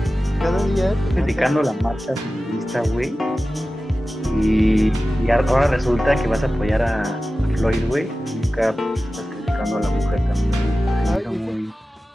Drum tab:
SH |xx-xx--xxx-xx--x|xx-xx--xxx-xx--x|xx-xx--xxx-xxx-x|xx-xx--xxx-xx--x|
SD |------------o---|------------o---|------------o---|------------o---|
BD |o-----oo--o-----|o--o--o---o-----|o-----oo--------|o--o--o---o-----|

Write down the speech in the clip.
cada día Criticando la marcha feminista, güey. Y, y ahora resulta que vas a apoyar a Floyd, güey. Nunca estás criticando a la mujer también. Se me Ay, hizo eso- muy